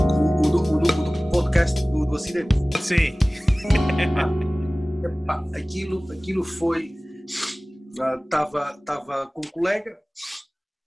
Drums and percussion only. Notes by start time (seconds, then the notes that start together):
0.44 cross-stick, closed hi-hat
0.65 closed hi-hat
0.85 closed hi-hat
0.89 cross-stick
1.14 cross-stick
1.34 closed hi-hat
1.56 kick, closed hi-hat
1.76 closed hi-hat
2.27 closed hi-hat
2.51 kick
2.72 cross-stick, closed hi-hat
2.98 kick
3.20 kick, closed hi-hat
3.48 kick
3.70 kick, crash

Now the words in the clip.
O, o, do, o, do, o do, podcast do, do acidente? Sim. Ah, epá, aquilo, aquilo foi. Estava uh, tava com um colega.